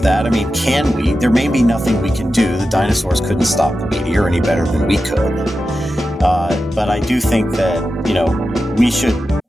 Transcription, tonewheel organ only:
0.03 C#3 G3 B3 C#4 E4 A4
0.55 B4
0.70 C#4 E4 A4
1.06 E3 F#3 A3 C4 F#4
2.08 E3 F#3 C4
3.10 F#3 A3 B3
3.41 D4 F#4 A4
4.14 F3 A3 B3 D4 F4 B4
5.16 E3 A3 D4 E4 A4 C5
5.47 E4 G4
6.20 F#3 G#3 D4
7.02 E4
7.24 G3 B3 C4 E4 G4
7.53 C4 E4 A4
8.26 G3 B3 C#4 E4 A4
8.77 B3 C#4 G4
9.28 G3 A3 D4 G4

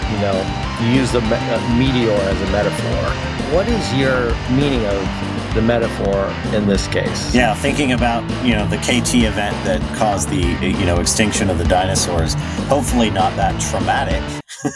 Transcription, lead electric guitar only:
0.03 F5
0.34 G5
0.65 C6
0.81 A5
1.26 G5
1.55 A#5
1.85 G5
2.02 D#5
2.46 D5
2.92 C5
3.38 F5
3.69 G5

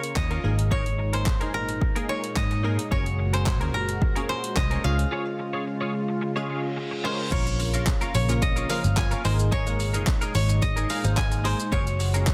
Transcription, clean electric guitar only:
0.03 muted clean electric guitar stroke
0.16 muted clean electric guitar stroke
0.31 C#4 F4 A#4
0.43 D#4 G#4 A#4
0.58 muted clean electric guitar stroke
0.71 D#4 G#4 A#4
0.86 muted clean electric guitar stroke
0.99 muted clean electric guitar stroke
1.13 D#4 G#4 A#4
1.41 D#4 G#4 A#4
1.54 muted clean electric guitar stroke
1.68 muted clean electric guitar stroke
1.81 muted clean electric guitar stroke
1.96 D#4 G#4 A#4
2.08 D#4 G#4 A#4
2.23 muted clean electric guitar stroke
2.36 muted clean electric guitar stroke
2.51 muted clean electric guitar stroke
2.63 D#4 G#4 A#4
2.78 muted clean electric guitar stroke
2.91 C#4 G#4 A#4
3.06 muted clean electric guitar stroke
3.19 muted clean electric guitar stroke
3.33 C#4 G#4 A#4
3.61 C#4 G#4 A#4
3.74 muted clean electric guitar stroke
3.88 muted clean electric guitar stroke
4.01 muted clean electric guitar stroke
4.16 C#4 G#4 A#4
4.29 C#4 G#4 A#4
4.43 muted clean electric guitar stroke
4.56 muted clean electric guitar stroke
4.71 C#4 G#4 A#4
4.84 F4 G#4 C#5
4.98 muted clean electric guitar stroke
5.11 F4 G#4 C#5
5.26 muted clean electric guitar stroke
5.39 muted clean electric guitar stroke
5.53 F4 G#4 C#5
5.66 muted clean electric guitar stroke
5.81 F4 G#4 C#5
5.94 muted clean electric guitar stroke
6.08 muted clean electric guitar stroke
6.21 muted clean electric guitar stroke
6.36 F4 G#4 C#5
6.49 F4 G#4 C#5
6.64 muted clean electric guitar stroke
6.76 muted clean electric guitar stroke
6.91 muted clean electric guitar stroke
7.04 F4 G#4 C#5
7.19 muted clean electric guitar stroke
7.31 C#4 F4 A#4
7.46 muted clean electric guitar stroke
7.59 muted clean electric guitar stroke
7.74 C#4 F4 A#4
7.88 muted clean electric guitar stroke
8.01 C#4 F4 A#4
8.14 muted clean electric guitar stroke
8.29 muted clean electric guitar stroke
8.42 muted clean electric guitar stroke
8.56 C#4 F4 A#4
8.69 C#4 F4 A#4
8.97 muted clean electric guitar stroke
9.11 C#4 F4 A#4
9.24 D#4 G#4 A#4
9.51 D#4 G#4 A#4
9.66 muted clean electric guitar stroke
9.79 muted clean electric guitar stroke
9.94 D#4 G#4 A#4
10.21 D#4 G#4 A#4
10.34 muted clean electric guitar stroke
10.49 muted clean electric guitar stroke
10.62 muted clean electric guitar stroke
10.76 D#4 G#4 A#4
10.89 D#4 G#4 A#4
11.17 muted clean electric guitar stroke
11.31 muted clean electric guitar stroke
11.44 D#4 G#4 A#4
11.59 muted clean electric guitar stroke
11.72 C#4 G#4 A#4
11.87 muted clean electric guitar stroke
12.00 muted clean electric guitar stroke
12.14 C#4 G#4 A#4

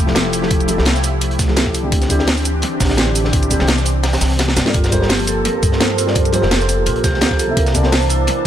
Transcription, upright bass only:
0.00 F1
0.78 C2
1.92 D2
2.80 A1
3.60 C2
4.22 C2
4.57 G2
4.75 G1
5.63 G2
6.43 F1
6.86 A#1
7.13 D2
7.57 C2

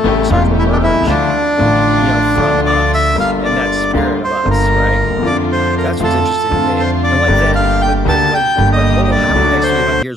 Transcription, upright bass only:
0.04 A1
0.31 E1
0.89 B1
0.95 C2
1.01 C#2
1.07 D2
1.59 A1
2.38 D2
3.16 G1
3.94 D2
4.46 G1
5.04 D2
5.10 D#2
5.17 E2
5.22 F2
6.00 F2
6.52 F2
7.29 G1
8.06 D2
8.59 G1
9.16 B1
9.22 C2
9.29 C#2
9.35 D2

